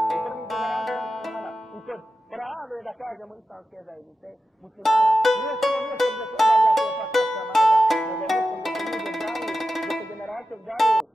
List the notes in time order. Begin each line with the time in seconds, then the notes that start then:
Already playing: A2 A4
0.10 E3
0.50 A3
0.87 B3
1.24 E4
4.85 A4
5.25 B4
5.63 C#5
6.00 B4
6.39 A4
6.77 C#5
7.14 B4
7.55 A4
7.90 E3 E4
8.29 F#4
8.65 E4
8.75 E4
8.79 E4
8.86 E4
8.93 E4
8.99 E4
9.06 E4
9.14 E4
9.20 E4
9.27 E4
9.35 E4
9.42 E4
9.48 E4
9.54 E4
9.60 E4
9.69 E4
9.75 E4
9.82 E4
9.90 E4
10.79 A4